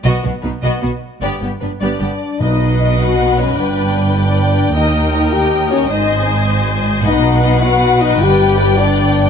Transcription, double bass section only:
0.05 B1
0.24 B1
0.44 B1
0.63 B1
0.83 B1
1.22 G1
1.42 G1
1.62 G1
1.81 G1
2.01 G1
2.40 B1
3.57 G1
4.73 D#2
5.89 G#1
7.05 B1
8.20 G1

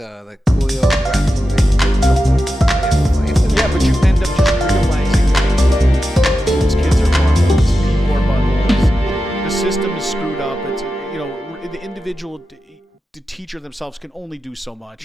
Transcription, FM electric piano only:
0.83 D5
1.05 F5
2.02 F5
2.16 F5
2.61 F5
2.83 F5
4.39 D5
4.61 F5
5.58 D5
5.72 D5
6.16 C5
6.25 C5
6.47 A4
7.50 G4

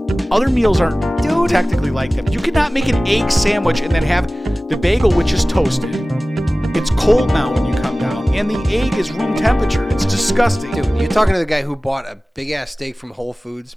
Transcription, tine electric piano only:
Already playing: A#3 D4 D#4 G4
0.75 A#3 D4 F4 G4
1.02 A#3 D4 F4 A#4
2.92 C4 D4 F4 G#4
3.20 C4 D4 F4 G#4
5.11 A#3 D4 D#4 G4
7.01 A#3 D4 D#4 G4
7.29 A#3 D4 D#4 G4
9.19 A#3 D4 D#4 G4
9.47 A#3 D4 F4 G4

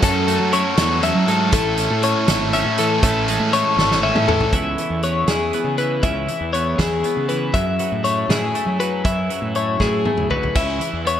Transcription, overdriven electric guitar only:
0.02 F#3 C#4 F#4 A4
0.27 C#4 F#4 A4
0.52 F#3 C#4 F#4 A4
0.77 C#4 F#4 A4
1.02 F#3 C#4 F#4 A4
1.27 C#4 F#4 A4
1.52 A3 C#4 E4 A4
1.77 C#4 E4 A4
2.02 A3 C#4 E4 A4
2.28 C#4 E4 A4
2.53 A3 C#4 E4 A4
2.77 C#4 E4 A4
3.02 A3 C#4 E4 A4
3.27 C#4 E4 A4
3.53 A3 C#4 E4 A4
3.77 C#4 E4 A4
4.02 A3 C#4 E4 A4
4.27 C#4 E4 A4

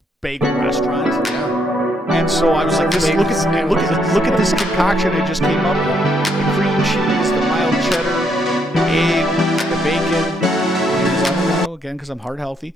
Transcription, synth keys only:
0.41 D3 A3 B3 C#4 F#4
1.04 D3 A3 B3 C#4 E4
2.07 E3 G3 B3 D4
2.11 F#4
2.71 E3 G3 B3 D4 E4
3.74 E3 F#3 A3 C#4 F#4
4.37 E3 F#3 A3 C#4 E4
5.41 D3 G3 A3 B3
5.45 F#4
6.04 D3 G3 A3 B3 E4
6.46 D3 G3 A3 B3 F#4
6.78 D3 G3 A3 B3 F#4
7.07 D3 A3 B3 C#4 F#4
7.71 D3 A3 B3 C#4 E4
8.74 E3 G3 B3 D4 F#4
9.38 E3 G3 B3 D4 E4
10.41 E3 F#3 A3 C#4 F#4
11.04 E3 F#3 A3 C#4 E4

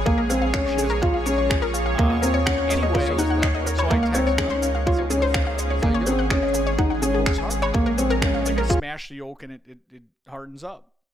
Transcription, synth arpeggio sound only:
0.06 G#4
0.18 A#4
0.30 F5
0.42 F5
0.54 C#5
0.66 C#5
0.78 G#4
0.90 A#4
1.02 F5
1.14 F5
1.26 C#5
1.38 C#5
1.50 G#4
1.62 A#4
1.74 F5
1.86 F5
1.98 D#5
2.10 D#5
2.22 A#4
2.34 C#5
2.46 F#5
2.58 F#5
2.70 D#5
2.83 D#5
2.94 A#4
3.07 C#5
3.19 F#5
3.30 F#5
3.42 D#5
3.54 D#5
3.66 A#4
3.79 C#5
3.90 F5
4.03 F5
4.14 C#5
4.27 C#5
4.38 G#4
4.50 C5
4.62 F5
4.75 F5
4.87 C#5
4.98 C#5
5.10 G#4
5.22 C5
5.34 F5
5.47 F5
5.59 C#5
5.70 C#5
5.82 G#4
5.94 C#5
6.07 F#5
6.19 F#5
6.30 D#5
6.43 D#5
6.55 G#4
6.67 C#5
6.79 F#5
6.90 F#5
7.02 G#4
7.14 G#4
7.26 G#4
7.38 G#5
7.62 C#5
7.74 C#5
7.86 A#4
7.98 G#4
8.10 A#4
8.22 F5
8.34 F5
8.46 C#5
8.58 A#4
8.70 G#4

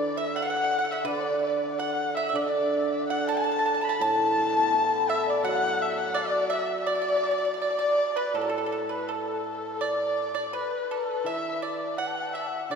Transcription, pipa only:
Already playing: D5
0.17 E5
0.36 F#5
0.42 F#5
0.50 F#5
0.57 F#5
0.64 F#5
0.71 F#5
0.79 F#5
0.85 F#5
0.92 F#5
1.05 B4
1.27 D5
1.79 F#5
2.17 E5
2.29 E5
2.35 D5
3.10 F#5
3.29 A5
3.37 A5
3.44 A5
3.52 A5
3.59 A5
3.66 A5
3.74 A5
3.81 A5
3.89 A5
4.01 A5
5.09 E5
5.44 F#5
6.14 D5
6.50 E5
6.87 D5
6.95 D5
7.02 D5
7.09 D5
7.17 D5
7.23 D5
7.31 D5
7.38 D5
7.45 D5
7.54 D5
7.62 D5
7.70 D5
7.79 D5
8.16 B4
8.35 A4
8.41 A4
8.49 A4
8.58 A4
8.66 A4
8.72 A4
8.89 B4
9.09 A4
9.81 D5
10.35 D5
10.53 B4
10.91 A4
11.26 E5
11.62 D5
11.98 F#5
12.35 E5
12.71 D5

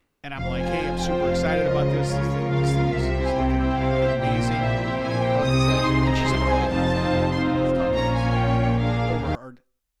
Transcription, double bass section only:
0.38 F1
0.81 F1
1.23 F1
1.65 C#2
2.08 C#2
2.51 C#2
2.93 C2
3.35 C2
3.78 C2
4.19 A#1
4.61 A#1
5.02 A#1
5.43 C2
5.85 C2
6.27 C2
6.70 F1
7.11 F1
7.54 F1
7.95 A#1
9.25 D#2

